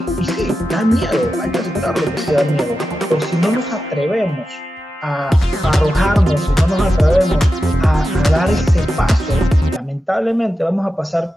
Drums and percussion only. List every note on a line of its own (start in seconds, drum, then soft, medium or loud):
0.07 open hi-hat loud
0.18 closed hi-hat medium
0.18 high bongo soft
0.28 snare medium
0.28 closed hi-hat medium
0.39 closed hi-hat medium
0.49 open hi-hat loud
0.49 high bongo medium
0.60 closed hi-hat medium
0.70 snare medium
0.70 closed hi-hat medium
0.70 high bongo soft
0.81 closed hi-hat medium
0.91 open hi-hat loud
1.02 closed hi-hat medium
1.02 high bongo medium
1.12 snare medium
1.12 closed hi-hat medium
1.23 closed hi-hat medium
1.23 high bongo soft
1.33 open hi-hat loud
1.44 closed hi-hat medium
1.54 snare medium
1.54 closed hi-hat medium
1.54 high bongo medium
1.65 closed hi-hat medium
1.75 open hi-hat loud
1.75 high bongo soft
1.86 closed hi-hat medium
1.96 snare medium
1.96 closed hi-hat medium
2.07 closed hi-hat medium
2.07 high bongo medium
2.17 snare medium
2.17 open hi-hat loud
2.28 closed hi-hat medium
2.28 high bongo soft
2.38 snare medium
2.38 closed hi-hat medium
2.49 closed hi-hat medium
2.59 snare medium
2.59 open hi-hat loud
2.59 high bongo medium
2.70 closed hi-hat medium
2.80 snare medium
2.80 closed hi-hat medium
2.80 high bongo soft
2.91 closed hi-hat medium
3.01 snare medium
3.01 open hi-hat loud
3.11 closed hi-hat medium
3.11 high bongo medium
3.22 snare medium
3.22 closed hi-hat medium
3.32 closed hi-hat medium
3.32 high bongo soft
3.43 snare medium
3.43 open hi-hat loud
3.53 closed hi-hat medium
5.32 kick loud
5.32 closed hi-hat loud
5.32 crash loud
5.42 clap soft
5.42 closed hi-hat soft
5.53 open hi-hat loud
5.53 high bongo soft
5.63 closed hi-hat soft
5.74 kick loud
5.74 clap loud
5.74 closed hi-hat loud
5.74 high bongo medium
5.84 closed hi-hat soft
5.95 open hi-hat loud
6.05 closed hi-hat soft
6.05 high bongo soft
6.16 kick loud
6.16 closed hi-hat loud
6.26 closed hi-hat soft
6.26 high bongo medium
6.37 open hi-hat loud
6.47 closed hi-hat soft
6.58 kick loud
6.58 clap loud
6.58 closed hi-hat loud
6.58 high bongo soft
6.68 closed hi-hat soft
6.79 open hi-hat loud
6.79 high bongo medium
6.89 closed hi-hat soft
7.00 kick loud
7.00 closed hi-hat loud
7.10 closed hi-hat soft
7.10 high bongo soft
7.21 open hi-hat loud
7.31 closed hi-hat soft
7.31 high bongo medium
7.42 kick loud
7.42 clap loud
7.42 closed hi-hat medium
7.52 closed hi-hat soft
7.63 open hi-hat loud
7.63 high bongo soft
7.73 closed hi-hat soft
7.84 kick loud
7.84 closed hi-hat medium
7.84 high bongo medium
7.94 closed hi-hat soft
8.05 open hi-hat loud
8.15 closed hi-hat soft
8.15 high bongo soft
8.26 kick loud
8.26 clap loud
8.26 closed hi-hat medium
8.36 clap soft
8.36 closed hi-hat soft
8.36 high bongo medium
8.46 open hi-hat loud
8.57 closed hi-hat soft
8.67 kick loud
8.67 closed hi-hat medium
8.67 high bongo soft
8.78 clap soft
8.78 closed hi-hat soft
8.88 open hi-hat loud
8.88 high bongo medium
8.99 closed hi-hat soft
9.09 kick loud
9.09 clap loud
9.09 closed hi-hat medium
9.20 closed hi-hat soft
9.20 high bongo soft
9.30 open hi-hat loud
9.41 closed hi-hat soft
9.41 high bongo medium
9.51 kick loud
9.51 closed hi-hat medium
9.62 closed hi-hat soft
9.72 open hi-hat loud
9.72 high bongo soft